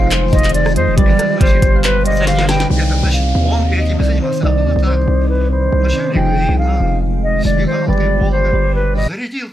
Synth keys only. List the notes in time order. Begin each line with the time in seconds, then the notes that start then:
Already playing: D#4 G#4
0.00 F3 C4 D#4 F4
0.31 F3 C4 D#4 C5
0.96 G3 G4 B4 D5
1.72 G3 G4 B4 F5
2.04 G3 G4 D5
2.69 C3 C4 D#4 D5
3.02 C3 C4 D#4 D5
3.34 C3 C4 D#4 D5
4.41 C3 C4 D#4 D5
5.06 C3 C4 D#4 D5
5.49 C3 C4 D#4 B4
5.92 C3 C4 D#4 D5
6.14 F3 C4 D#4 G#4
6.47 F3 C4 D#4 G#4
6.79 F3 C4 D#4 G#4
7.87 G3 G4 B4 D5
8.52 G3 G4 B4 D5
8.95 G3 G4 B4 D5